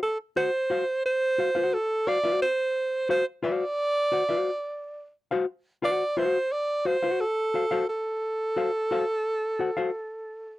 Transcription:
0.03 A4
0.36 F#4 C5 F#5
0.70 F#4 C5 F5
1.06 C5
1.38 F#4 C5 F5
1.55 F#4 C5 F#5
1.74 A4
2.07 F#4 C5 D5 F5
2.24 F#4 C5 F5
2.42 C5
3.09 F#4 C5 F5
3.43 F#4 C5 D5 F5
4.12 F#4 C5 F#5
4.29 F#4 C5 F5
5.31 F#4 C5 F5
5.82 F#4 C5 D5 F#5
6.17 F#4 C5 F5
6.52 D5
6.85 F#4 C5 F5
7.03 F#4 C5 F#5
7.20 A4
7.54 F#4 C5 F5
7.71 F#4 C5 F5
7.89 A4
8.56 F#4 C5 F5
8.91 F#4 C5 F5
9.59 F#4 C5 F#5
9.77 F#4 C5 F5

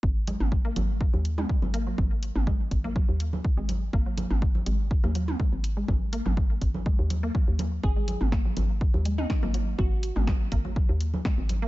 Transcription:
0.03 G#1, kick
0.27 G#3, closed hi-hat, high conga
0.40 G#1, mid tom
0.52 kick
0.65 A#3
0.76 G#1 F#3, closed hi-hat, high conga
1.01 kick
1.14 D#2, high conga
1.25 closed hi-hat
1.38 G#3, mid tom
1.49 kick
1.62 G#1, high conga
1.74 A#3, closed hi-hat
1.87 F#3
1.98 G#1, kick, high conga
2.23 closed hi-hat
2.36 G#1, mid tom
2.47 G#3, kick, high conga
2.71 G#1, kick, closed hi-hat
2.84 A#3, high conga
2.96 F#3, kick
3.09 D#2
3.20 closed hi-hat
3.33 high conga
3.45 kick
3.57 G#1 G#3
3.69 closed hi-hat, high conga
3.93 G#1 A#3, kick
4.06 F#3
4.18 closed hi-hat, high conga
4.31 G#1, mid tom
4.42 kick
4.55 high conga
4.66 G#1 G#3, closed hi-hat
4.91 kick
5.04 D#2 A#3, high conga
5.15 F#3, closed hi-hat
5.28 mid tom
5.39 kick, high conga
5.53 G#1
5.64 closed hi-hat
5.77 G#3
5.88 G#1, kick, high conga
6.13 A#3, closed hi-hat
6.26 G#1 F#3, mid tom, high conga
6.37 kick
6.62 G#1, kick, closed hi-hat
6.74 high conga
6.86 G#3, kick
6.99 D#2
7.10 closed hi-hat, high conga
7.23 A#3
7.35 F#3, kick
7.48 D#2
7.59 closed hi-hat, high conga
7.83 G#1 G#4, kick
7.96 G#3
8.08 closed hi-hat, high conga
8.21 G#1, mid tom
8.32 A#3, kick, snare
8.45 F#3
8.57 G#1, closed hi-hat, high conga
8.81 kick
8.94 D#2, high conga
9.05 G#3, closed hi-hat
9.18 D#4, mid tom
9.30 kick, snare
9.43 G#1 A#3, high conga
9.54 F#3, closed hi-hat
9.78 G#1 F#4, kick, high conga
10.03 closed hi-hat
10.16 G#1 G#3, mid tom
10.27 kick, snare, high conga
10.52 G#1 A#3, kick, closed hi-hat
10.65 F#3, high conga
10.76 kick
10.89 D#2
11.01 closed hi-hat
11.14 high conga
11.25 G#3, kick, snare
11.38 G#1
11.49 closed hi-hat, high conga
11.62 A#3

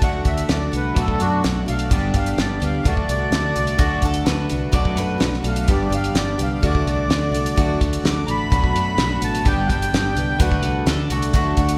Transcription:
Already playing: D4 F#4 A4 F#5
0.01 D2 D3 F#3 A3 D4 F#4 F#5, kick, closed hi-hat
0.25 D2 A3 D4 F#4 E5, kick, closed hi-hat
0.37 closed hi-hat
0.48 D2 F#3 A3 D4 F#4 D5, snare, closed hi-hat
0.72 C2 A3 D4 F#4, closed hi-hat
0.76 B4
0.95 B1 B2 F#3 A3 B3 D4 F#4 D5, kick, closed hi-hat
1.00 A4
1.08 kick
1.19 F#2 A3 D4 F#4, closed hi-hat
1.42 B1 F#3 A3 D4 F#4, snare, closed hi-hat
1.66 B1 A3 D4 F#4 F5, closed hi-hat
1.79 closed hi-hat
1.89 G1 G2 D3 G3 B3 D4 G4, kick, closed hi-hat
1.93 D5
2.14 G1 G3 B3 D4 G4 F5, kick, closed hi-hat
2.26 closed hi-hat
2.37 G1 G3 B3 D4 G4 D5, snare, closed hi-hat
2.60 D2 G3 B3 D4 G4, closed hi-hat
2.65 F5
2.83 D2 D3 F#3 A3 D4 F#4 D5, kick, closed hi-hat
2.88 D5
2.97 kick
3.08 C2 A3 D4 F#4 D5, closed hi-hat
3.31 D2 F#3 A3 D4, snare, closed hi-hat
3.35 F#4
3.55 C2 A3 D4 F#4, closed hi-hat
3.67 closed hi-hat
3.79 D2 D3 F#3 A3 D4 F#4, kick, closed hi-hat
4.02 D2 A3 D4 F#4 A4, kick, closed hi-hat
4.14 closed hi-hat
4.25 D2 F#3 A3 D4 F#4 B4, snare, closed hi-hat
4.49 C2 A3 D4 F#4, closed hi-hat
4.72 B1 B2 F#3 A3 D4 F#4 B4 D5, kick, closed hi-hat
4.85 kick
4.96 F#2 A3 D4 F#4 B4, closed hi-hat
5.18 B1 F#3 A3 D4 F#4, snare, closed hi-hat
5.33 snare
5.43 B1 A3 D4 F#4, closed hi-hat
5.48 F5
5.56 closed hi-hat
5.64 G2 D3 G3 B3 G4 D5, closed hi-hat
5.68 G1 B3 D4 G4 D5, kick
5.89 G1 G3 B3 D4 G4, closed hi-hat
5.94 F5
6.04 closed hi-hat
6.14 G1 G3 B3 D4 G4 D5, snare, closed hi-hat
6.38 C2 G3 B3 D4 G4, closed hi-hat
6.42 F5
6.61 D2 D3 F#3 A3 D4 F#4, kick, closed hi-hat
6.65 D5
6.75 kick
6.85 C2 A3 D4 F#4 D5, closed hi-hat
7.08 D2 F#3 A3 D4, snare, closed hi-hat
7.12 F#4
7.31 C2 A3 D4 F#4, closed hi-hat
7.46 closed hi-hat
7.56 D2 D3 F#3 A3 D4 F#4, kick, closed hi-hat
7.80 D2 A3 D4 F#4, kick, closed hi-hat
7.93 closed hi-hat
8.03 D2 F#3 A3 D4 D6, snare, closed hi-hat
8.07 F#4
8.26 A1 A3 D4 F#4 A#5, closed hi-hat
8.31 B5
8.48 B1 B2 F#3 A3 D4 B4, kick, closed hi-hat
8.52 F#4
8.64 kick
8.75 F#2 A3 D4 F#4, closed hi-hat
8.97 B1 F#3 A3 D4 F#4, snare, closed hi-hat
9.21 A1 A3 D4 F#4 A5, closed hi-hat
9.35 closed hi-hat
9.45 G1 G2 D3 G3 B3 D4 G4 D5 G5, kick, closed hi-hat
9.66 G1 G4 F#5, kick, closed hi-hat
9.71 G3 B3 D4 G5
9.82 closed hi-hat
9.92 G1 G3 B3 D4 G4, snare, closed hi-hat
10.15 C2 G3 B3 D4 G4, closed hi-hat
10.39 D2 D3 F#3 A3 D4 F#4 B4, kick, closed hi-hat
10.52 kick
10.62 C2 D4 F#4, closed hi-hat
10.66 A3
10.86 D2 F#3 A3 D4 F#4 A4, snare, closed hi-hat
11.10 C2 A3 D4 F#4, closed hi-hat
11.22 closed hi-hat
11.33 D2 D3 F#3 A3 D4 F#4, kick, closed hi-hat
11.57 D2 A3 D4 F#4, kick, closed hi-hat
11.69 closed hi-hat

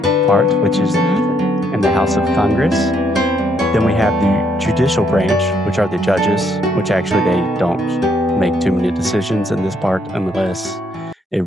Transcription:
0.04 D3 D4 B4
0.28 F#3
0.48 B3
0.72 F#3
0.94 C#4 A4
1.16 B3
1.39 F#3
1.62 B3
1.83 E2 C4 G4
2.06 G3
2.27 C4
2.50 G3
2.72 G3 E4
2.94 E3
3.15 C4 E4 C5
3.38 G3
3.59 E2 E4 C#5
3.80 G3
4.02 A3
4.22 G3
4.65 E3
4.86 A3
5.08 G3
5.29 F#2 F#4 D5
5.52 F#3
5.75 A3
5.98 F#3
6.17 D4 A4
6.40 D3
6.63 A3 F#4
6.87 F#3
7.11 B2 D#4 A4
7.32 D#3
7.56 B3
7.79 D#3
8.02 E2 B3 G4
8.29 E3
8.53 B3
8.79 E3
9.05 A2 A3 F#4
9.31 D4
9.57 D3
9.82 A3
10.09 A2
10.35 E4
10.65 C#4 F#4
10.94 E3

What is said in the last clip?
part, which is Mhm. Senate and the House of Congress. Then we have the judicial branch, which are the judges, which actually they don't make too many decisions in this part unless it